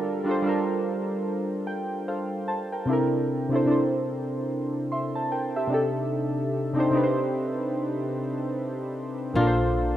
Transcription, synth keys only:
0.00 0.16 G3 medium
0.00 0.16 D4 medium
0.00 0.17 F4 medium
0.00 0.18 A4 medium
0.00 0.19 A#4 medium
0.24 0.40 G3 medium
0.24 0.41 D4 medium
0.24 0.41 F4 medium
0.29 0.42 A4 medium
0.29 0.43 C5 medium
0.42 1.84 G3 medium
0.42 1.85 D4 medium
0.42 1.86 F4 medium
0.47 1.87 A4 medium
0.47 1.88 A#4 medium
1.67 2.04 G5 medium
2.08 2.46 A4 soft
2.08 2.47 C5 medium
2.08 2.45 F5 medium
2.48 2.70 C5 medium
2.48 2.70 A5 medium
2.72 2.91 A#4 medium
2.72 3.10 G5 medium
2.85 3.40 C3 medium
2.85 3.41 C4 medium
2.85 3.41 D4 medium
2.89 3.42 E4 medium
2.89 3.43 A4 medium
2.89 3.43 A#4 medium
3.49 3.63 C3 medium
3.49 3.65 C4 medium
3.49 3.66 D4 medium
3.53 3.66 E4 medium
3.53 3.67 A4 medium
3.53 3.68 C5 medium
3.64 5.08 C3 medium
3.64 5.08 C4 medium
3.64 5.09 D4 medium
3.64 5.10 E4 medium
3.70 4.90 A4 medium
3.70 4.91 C5 medium
4.92 5.13 E5 soft
4.92 5.13 C6 medium
5.15 5.31 C5 soft
5.15 5.30 A5 medium
5.32 5.54 A#4 soft
5.32 5.54 G5 medium
5.56 5.72 G4 medium
5.56 5.94 E5 medium
5.67 6.56 C3 medium
5.67 6.57 C4 medium
5.67 6.58 D4 medium
5.67 6.58 D#4 medium
5.73 6.59 G4 medium
5.73 6.60 A4 medium
6.73 6.89 C3 medium
6.73 6.89 C4 medium
6.73 6.90 D4 medium
6.73 6.91 D#4 medium
6.79 6.91 G4 medium
6.79 6.92 C5 medium
6.90 8.33 C3 medium
6.90 8.33 C4 medium
6.90 8.34 D4 medium
6.90 8.35 D#4 medium
6.96 8.35 G4 medium
6.96 7.02 B4 medium
7.04 8.39 C5 medium
9.34 9.96 A#2 medium
9.34 9.96 A#3 medium
9.34 9.96 D4 medium
9.39 9.96 A4 medium
9.39 9.46 A#4 medium
9.47 9.96 C5 medium

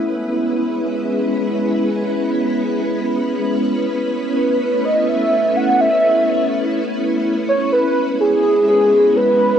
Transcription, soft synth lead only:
4.37 4.86 B4 medium
4.85 5.10 D#5 loud
5.09 5.58 E5 loud
5.57 5.82 F#5 loud
5.81 6.77 E5 loud
7.49 7.71 C#5 medium
7.73 8.17 B4 loud
8.21 8.65 G#4 medium
8.69 9.18 G#4 loud
9.17 9.59 B4 loud

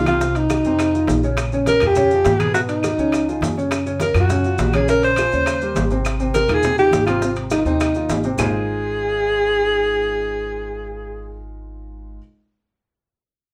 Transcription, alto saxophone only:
0.08 0.38 F4 medium
0.37 1.24 D#4 medium
1.68 1.88 A#4 medium
1.87 2.41 G4 loud
2.39 2.53 G#4 medium
2.54 2.61 F#4 medium
2.69 3.53 D#4 medium
4.02 4.19 A#4 medium
4.20 4.76 F#4 medium
4.75 4.89 G#4 medium
4.89 5.03 A#4 loud
5.04 5.87 C5 loud
6.34 6.55 A#4 medium
6.54 6.78 G#4 loud
6.79 7.05 G4 loud
7.06 7.34 F4 medium
7.52 7.65 D#4 medium
7.66 8.20 D#4 medium
8.40 11.48 G#4 loud

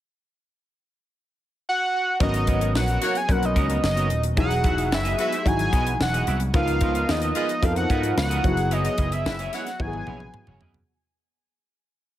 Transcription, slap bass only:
2.20 2.42 G#1 medium
2.48 2.75 G#1 medium
2.75 2.96 A#1 medium
3.29 3.56 B1 medium
3.56 3.77 C#2 medium
3.83 4.10 F#1 medium
4.10 4.31 D#1 medium
4.37 4.58 E1 loud
4.64 4.92 E1 medium
4.92 5.13 F#1 medium
5.46 5.67 G#1 medium
5.73 5.94 B1 medium
6.00 6.21 E1 medium
6.27 6.48 C2 medium
6.54 6.75 C#2 loud
6.81 7.02 C#2 medium
7.09 7.30 D#2 medium
7.63 7.84 F2 medium
7.90 8.11 G#2 medium
8.17 8.38 C#2 medium
8.44 8.87 F#1 medium
8.98 9.20 F#1 medium
9.25 9.47 F#1 medium
9.80 10.01 G#1 medium
10.07 10.28 A#1 medium
10.47 10.58 F#1 medium
10.61 10.82 F#2 medium

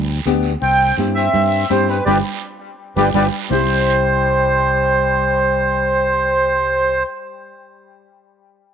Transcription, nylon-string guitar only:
0.26 0.52 B3 medium
0.26 0.52 D4 medium
0.26 0.52 G4 medium
0.98 1.24 C4 medium
0.98 1.24 E4 medium
0.98 1.24 G4 medium
1.70 1.96 C4 medium
1.70 1.96 E4 medium
1.70 1.96 G4 medium
2.07 2.19 D4 medium
2.07 2.19 F4 medium
2.07 2.19 G4 medium
2.98 3.09 D4 medium
2.98 3.09 F4 medium
2.98 3.09 G4 medium
3.16 3.27 D4 medium
3.16 3.27 F4 medium
3.16 3.27 G4 medium
3.49 7.01 C4 medium
3.49 7.03 E4 medium
3.49 7.05 G4 medium

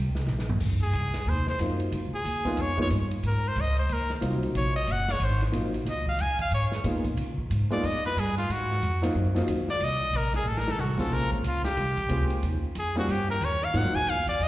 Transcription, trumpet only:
0.82 1.31 G#4 medium
1.29 1.48 C5 medium
1.49 1.60 C5 medium
2.15 2.63 G#4 medium
2.61 2.80 C#5 medium
2.82 2.88 C#5 medium
3.27 3.49 A#4 medium
3.48 3.62 C5 medium
3.61 3.78 D#5 medium
3.79 3.94 C5 medium
3.93 4.12 A#4 medium
4.57 4.75 C#5 medium
4.76 4.93 D#5 medium
4.92 5.13 F#5 medium
5.11 5.26 C#5 medium
5.24 5.43 C5 medium
5.90 6.07 D#5 medium
6.09 6.23 F5 medium
6.21 6.41 G#5 medium
6.41 6.52 F5 medium
6.55 6.66 C#5 medium
7.72 7.87 D5 medium
7.86 8.05 D#5 loud
8.06 8.21 B4 loud
8.19 8.38 G#4 medium
8.38 8.53 F4 medium
8.52 9.04 F#4 medium
9.70 9.85 D5 medium
9.84 10.18 D#5 loud
10.17 10.35 A#4 medium
10.36 10.50 G#4 medium
10.48 10.59 A4 medium
10.58 10.73 A#4 loud
10.71 10.82 A4 medium
10.80 10.99 F#4 medium
11.00 11.15 A4 medium
11.13 11.33 A#4 loud
11.33 11.48 C#4 medium
11.47 11.64 F4 medium
11.65 12.39 G4 medium
12.79 12.96 G#4 medium
12.99 13.13 F#4 medium
13.11 13.30 G4 medium
13.31 13.46 A#4 medium
13.45 13.66 C#5 medium
13.64 13.79 F5 medium
13.77 13.97 F#5 medium
13.95 14.11 G#5 loud
14.10 14.28 F5 loud
14.29 14.44 D5 loud
14.43 14.48 D#5 loud

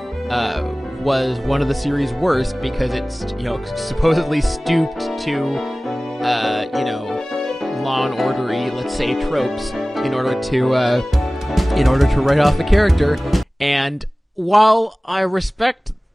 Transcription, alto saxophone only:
0.00 0.14 G4 medium
0.12 0.40 B4 medium
0.41 0.58 A4 medium
0.57 1.31 F#4 medium
1.29 1.89 A4 medium
1.90 2.30 A4 medium
2.33 3.17 B4 medium
3.50 3.67 G4 medium
3.66 3.97 B4 medium
3.95 4.10 A4 medium

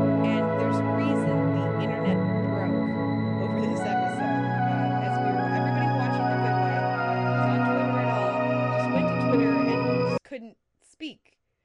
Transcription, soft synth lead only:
3.79 4.20 F#5 loud
4.18 4.59 G#5 medium
4.57 5.39 F#5 medium
5.38 6.20 G#5 loud
6.18 6.94 F#5 loud
6.95 7.77 F5 loud
7.76 9.33 D#5 loud
9.32 9.74 A#4 medium
9.72 10.10 B4 medium
10.09 10.18 C#5 loud

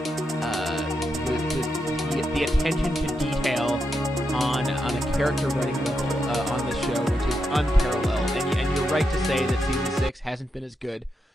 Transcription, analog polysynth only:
0.05 1.24 D#3 loud
0.05 1.24 A#3 medium
0.05 1.24 D#4 loud
1.26 1.96 D#3 medium
1.26 1.96 A#3 medium
1.26 1.96 D#4 medium
1.99 3.17 D#3 medium
1.99 3.17 A#3 medium
1.99 3.17 D#4 loud
3.20 3.90 C#3 medium
3.20 3.90 G#3 medium
3.20 3.90 C#4 medium
3.92 5.11 C#3 medium
3.92 5.11 G#3 medium
3.92 5.11 C#4 loud
5.13 5.83 C#3 medium
5.13 5.83 G#3 medium
5.13 5.83 C#4 medium
5.86 6.44 C#3 loud
5.86 6.44 G#3 medium
5.86 6.44 C#4 loud
6.47 7.04 C#3 medium
6.47 7.04 G#3 medium
6.47 7.04 C#4 medium
7.07 7.77 F#3 medium
7.07 7.77 C#4 medium
7.07 7.77 F#4 medium
7.80 8.98 F#3 medium
7.80 8.98 C#4 medium
7.80 8.98 F#4 loud
9.00 9.70 F#3 medium
9.00 9.70 C#4 medium
9.00 9.70 F#4 medium
9.73 10.09 F#3 medium
9.73 10.09 C#4 medium
9.73 10.09 F#4 loud

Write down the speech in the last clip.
uh, the, the the the attention to detail on on a character writing level uh, on this show, which is unparalleled. And and you're right to say that season six hasn't been as good,